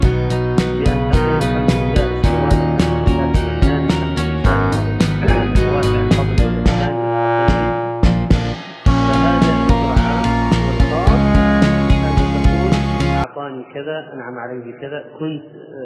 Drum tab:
CC |--------|--------|--------|x-----x-|
RD |--------|--------|--------|--------|
HH |xxxxxxxx|xxxxxxxx|xxxxxxxx|--------|
SD |--oo--o-|--o---o-|--o---o-|o--o-oo-|
BD |o--oo--o|oo-ooo--|o--oo--o|o--o-oo-|

CC |x-------|--------|
RD |-xxxxxxx|xxxxxxxx|
HH |--------|--------|
SD |--o---o-|--oo--o-|
BD |o--oo--o|oo-ooo--|